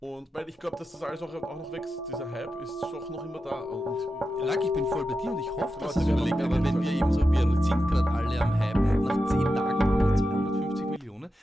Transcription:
0.38 F4 E5 D6, darbuka tek
0.59 darbuka tek
0.73 darbuka tek
0.94 darbuka tek
1.09 darbuka tek
1.29 darbuka tek
1.43 darbuka tek
1.64 darbuka tek
1.78 darbuka tek
1.98 darbuka tek
2.13 darbuka tek
2.33 darbuka tek
2.47 darbuka tek
2.69 darbuka tek
2.83 darbuka tek
3.02 darbuka tek
3.17 G4 E5 A#5, darbuka tek
3.38 darbuka tek
3.52 darbuka tek
3.72 darbuka tek
3.86 darbuka tek
4.08 darbuka tek
4.21 darbuka tek
4.42 darbuka tek
4.57 darbuka tek
4.76 darbuka tek
4.92 darbuka tek
5.12 darbuka tek
5.27 darbuka tek
5.47 darbuka tek
5.62 darbuka tek
5.82 darbuka tek
5.96 D2 F3 A3 D4 E4 D6, darbuka tek
6.17 darbuka tek
6.32 darbuka tek
6.52 A1, darbuka tek
6.66 darbuka tek
6.86 darbuka tek
7.00 D2 F3 A3 D4 E4, darbuka tek
7.21 D2, darbuka tek
7.36 darbuka tek
7.57 darbuka tek
7.71 darbuka tek
7.91 D2, darbuka tek
8.07 darbuka tek
8.26 darbuka tek
8.40 A1, darbuka tek
8.61 darbuka tek
8.74 G1 G3 A#3 D4 G4 A#4 G5 D6, darbuka tek
8.96 darbuka tek
9.10 darbuka tek
9.30 F1, darbuka tek
9.46 darbuka tek
9.66 darbuka tek
9.78 G1 G3 A#3 D4 G4, darbuka tek
10.00 G1, darbuka tek

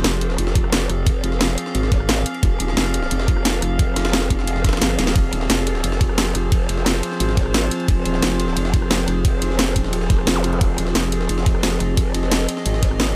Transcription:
Already playing: F3 C4 G#4 F5
0.04 F1, snare, closed hi-hat, ride
0.21 closed hi-hat, ride
0.30 snare
0.38 F1, closed hi-hat, ride
0.47 snare
0.55 kick, closed hi-hat, ride
0.64 cross-stick
0.72 snare, closed hi-hat, ride
0.81 snare
0.89 F1, cross-stick, closed hi-hat, ride
1.07 kick, closed hi-hat, ride
1.24 F1, closed hi-hat, ride
1.32 snare
1.41 snare, closed hi-hat, ride
1.49 snare
1.58 closed hi-hat, ride
1.66 snare
1.75 G#1, closed hi-hat, ride
1.83 snare
1.92 kick, snare, closed hi-hat, ride
2.00 cross-stick
2.09 snare, closed hi-hat, ride
2.17 cross-stick
2.26 closed hi-hat, ride
2.34 ride
2.43 F1, kick, closed hi-hat, ride
2.60 D#1, closed hi-hat, ride
2.68 snare
2.77 F1, snare, closed hi-hat, ride
2.94 closed hi-hat, ride
3.03 snare
3.11 F1, closed hi-hat, ride
3.20 snare
3.28 kick, closed hi-hat, ride
3.37 cross-stick
3.45 snare, closed hi-hat, ride
3.54 snare
3.62 F1, cross-stick, closed hi-hat, ride
3.79 kick, closed hi-hat, ride
3.96 F1, snare, closed hi-hat, ride
4.05 snare, ride
4.13 snare, closed hi-hat, ride
4.22 snare
4.30 F1, kick, closed hi-hat, ride
4.39 snare
4.47 closed hi-hat, ride
4.56 snare
4.64 kick, snare, closed hi-hat, ride
4.69 snare, ride
4.73 cross-stick, snare, ride
4.77 snare, ride
4.81 G1, snare, closed hi-hat, ride
4.90 cross-stick
4.99 D#1, snare, closed hi-hat, ride
5.07 snare
5.16 F1 C5, kick, closed hi-hat, ride
5.33 D#1, closed hi-hat, ride
5.41 snare
5.50 F1, snare, closed hi-hat, ride
5.67 closed hi-hat, ride
5.75 snare
5.84 F1, closed hi-hat, ride
5.92 snare
6.01 kick, closed hi-hat, ride
6.09 cross-stick
6.18 snare, closed hi-hat, ride
6.26 snare
6.35 F1, cross-stick, closed hi-hat, ride
6.52 kick, closed hi-hat, ride
6.69 F1, closed hi-hat, ride
6.78 snare
6.86 snare, closed hi-hat, ride
6.95 snare
7.03 closed hi-hat, ride
7.12 snare
7.20 G#1, closed hi-hat, ride
7.29 snare
7.37 kick, snare, closed hi-hat, ride
7.46 cross-stick
7.54 snare, closed hi-hat, ride
7.63 cross-stick
7.71 closed hi-hat, ride
7.80 ride
7.88 F1, kick, closed hi-hat, ride
8.05 D#1, closed hi-hat, ride
8.14 snare
8.22 F1, snare, closed hi-hat, ride
8.40 closed hi-hat, ride
8.48 snare
8.57 F1, closed hi-hat, ride
8.65 snare
8.74 kick, closed hi-hat, ride
8.82 cross-stick
8.91 snare, closed hi-hat, ride
8.99 snare
9.08 F1, cross-stick, closed hi-hat, ride
9.25 kick, closed hi-hat, ride
9.42 F1, closed hi-hat, ride
9.50 snare
9.59 snare, closed hi-hat, ride
9.67 snare
9.76 D#1, kick, closed hi-hat, ride
9.84 snare
9.93 closed hi-hat, ride
10.01 snare
10.10 F1, kick, snare, closed hi-hat, ride
10.19 cross-stick
10.27 F1, snare, closed hi-hat, ride
10.36 cross-stick, zap
10.44 closed hi-hat, ride
10.53 ride
10.61 F1 D#5, kick, closed hi-hat, ride
10.78 D#1, closed hi-hat, ride
10.87 snare
10.95 F1, snare, closed hi-hat, ride
11.12 closed hi-hat, ride
11.21 snare
11.29 F1, closed hi-hat, ride
11.38 snare
11.46 kick, closed hi-hat, ride
11.55 cross-stick
11.63 snare, closed hi-hat, ride
11.72 snare
11.80 F1, cross-stick, closed hi-hat, ride
11.97 kick, closed hi-hat, ride
12.14 F1, closed hi-hat, ride
12.23 snare
12.32 snare, closed hi-hat, ride
12.40 snare
12.49 closed hi-hat, ride
12.57 snare
12.66 G#1, closed hi-hat, ride
12.74 snare
12.83 kick, snare, closed hi-hat, ride
12.91 cross-stick
13.00 snare, closed hi-hat, ride
13.08 cross-stick

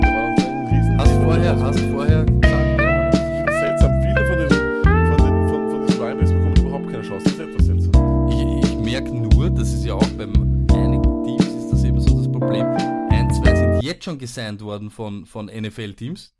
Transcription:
Already playing: A#3 D4 E4
0.02 G5, kick, snare
0.36 snare, closed hi-hat
0.71 A1
1.04 G1 A3 B3 F4, kick, closed hi-hat
1.76 snare
2.09 A1, mid tom
2.28 B1, floor tom
2.43 C2 D3 A#3 E4 D#5, kick, crash
2.79 E5
3.12 snare, closed hi-hat
3.47 E5
3.81 C2, kick, closed hi-hat
4.17 C5
4.50 A#3 D4 G4 A#4, snare, closed hi-hat
4.84 E2 A4, kick
5.18 F2 A3 D#4 G4, kick, closed hi-hat
5.88 snare, closed hi-hat
6.21 F2
6.56 F3, kick, closed hi-hat
7.25 snare, closed hi-hat
7.59 F2, kick
7.93 C2 A#3 D4 E4, kick, closed hi-hat
8.29 snare
8.62 snare, closed hi-hat
8.83 snare
9.31 C2, kick, closed hi-hat
10.00 snare, closed hi-hat
10.35 C2, kick
10.69 C2 A#3 D4 E4, kick, closed hi-hat
11.04 kick
11.38 snare, closed hi-hat
11.73 C2
12.07 C3, kick, closed hi-hat
12.41 A#3 D4 E4 C5
12.60 E5
12.76 G5, snare
13.10 C2 A5, mid tom
13.30 floor tom
13.44 F2 A3 D#4 G4 D#5, kick, closed hi-hat

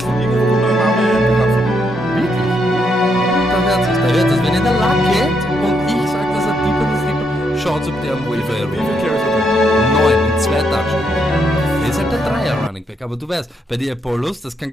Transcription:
Already playing: B2 F#3 D4
0.00 B1 A3 D4 F#4 A4 B4 C#5 A5
0.05 C#5
0.32 B3 F#4
0.58 D4 E4
0.86 B3 F#4
1.13 B1 D4
1.41 B3 F#4
1.66 G3 D4 G4 B4 G5
1.93 E3 B3 E4 F#4 G4 E5
2.19 B1 F#3 D4 F#4 B4 F#5
2.49 B3 F#4
2.75 D4 D5
3.04 B3 F#4
3.32 B1 D4
3.60 B3 F#4
3.85 E3 D4 E4 G4 E5
4.15 B3 F#4
4.24 D3
4.29 F#3
4.33 D4
4.37 F#3 F#4 B4 F#5
4.42 D2 D4 F#4
4.69 B3 F#4
4.95 D4
5.23 B3 F#4
5.47 D2 D3 D4 F#4 D5
5.51 D4
5.76 B3 F#4
6.03 D4
6.28 B3 F#4
6.55 D2 D4
6.84 B3 F#4
7.11 D4
7.38 B3 F#4
7.67 D2 D4 B4
7.94 B3 F#4
8.22 D4
8.50 B3 F#4
8.59 E3
8.63 G3
8.68 C#4
8.72 G3 A4 C#5
8.77 E2 A3 C#4 A4 C#5 A5
9.05 G3 E4
9.32 G3 C#4
9.60 G3 E4
9.88 E2 G3 C#4 C#5
10.16 G3 E4
10.43 G3 C#4 G4 B4 G5
10.71 G3 E4
10.84 D3
10.88 B3
10.93 F#4
10.97 F#4 B4 F#5
11.02 D2 F#3 D4 F#4 B4
11.28 E3 B3 E4 F#4 G4 E5
11.56 D3 D4 F#4 D5
11.84 C#3 B3 C#4 E4 F#4 C#5
12.14 D2 B2 B3 D4 B4 D5
12.43 C#3 B3 C#4 E4 F#4 C#5

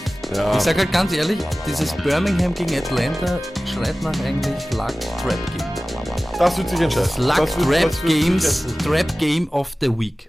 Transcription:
Already playing: G3 D#4
0.06 C3 A#3, kick, closed hi-hat, maracas
0.23 D#1, closed hi-hat
0.34 maracas
0.52 F4 G4 A#4 C5, closed hi-hat, maracas
0.65 snare, closed hi-hat, maracas
0.81 C2, snare, closed hi-hat
0.94 F4 G4 A#4 C5, kick, snare, maracas
1.11 closed hi-hat, maracas
1.23 closed hi-hat, maracas
1.40 D#2, closed hi-hat
1.52 F4 G4 A#4 C5, kick, open hi-hat, maracas
1.68 maracas
1.81 snare, closed hi-hat, maracas
1.98 D#2
2.10 maracas
2.26 snare, closed hi-hat, maracas
2.30 snare
2.35 F1 F3, snare, closed hi-hat
2.39 G#3, kick, maracas
2.56 closed hi-hat
2.68 F1, open hi-hat, maracas
2.85 D#4 G4 G#4 C5, closed hi-hat, maracas
2.97 D#5, snare, closed hi-hat, maracas
3.14 snare, closed hi-hat
3.27 D#4 G4 G#4 C5, kick, maracas
3.43 closed hi-hat, maracas
3.55 C2, closed hi-hat, maracas
3.73 closed hi-hat
3.85 kick, open hi-hat, maracas
4.01 maracas
4.14 snare, closed hi-hat, maracas
4.43 F1 D#5, maracas
4.60 closed hi-hat, maracas
4.71 A#3, kick, closed hi-hat, maracas
4.89 A#1, closed hi-hat
5.01 open hi-hat, maracas
5.18 D#4 F4 G#4 C5, closed hi-hat, maracas
5.30 snare, closed hi-hat, maracas
5.47 G#1, snare, closed hi-hat
5.59 D#4 F4 G#4 C5 F5, kick, snare, maracas
5.76 A#1, closed hi-hat, maracas
5.88 closed hi-hat, maracas
6.05 A#1, closed hi-hat
6.18 kick, open hi-hat, maracas
6.34 G#5, maracas
6.46 G#5, snare, closed hi-hat, maracas
6.64 A#1
6.76 A#5, maracas
6.92 A#5, snare, closed hi-hat, maracas
7.05 G#1 G3 D#4, kick, closed hi-hat, maracas
7.22 closed hi-hat
7.34 G#1, maracas
7.51 D#4 G4 A#4 C5, closed hi-hat, maracas
7.63 snare, closed hi-hat, maracas
7.80 snare, closed hi-hat
7.92 D#4 G4 A#4 C5, kick, maracas
8.09 closed hi-hat, maracas
8.21 D#2, closed hi-hat, maracas
8.38 closed hi-hat
8.50 kick, open hi-hat, maracas
8.68 maracas
8.80 snare, closed hi-hat, maracas
9.09 G#1, maracas

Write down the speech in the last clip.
Ja, Ich sag halt ganz ehrlich, dieses Birmingham gegen Atlanta schreit nach eigentlich Luck Trap Game. das wird sich entscheiden. Das Luck das wird, Trap das wird Games. Trap Game of the Week.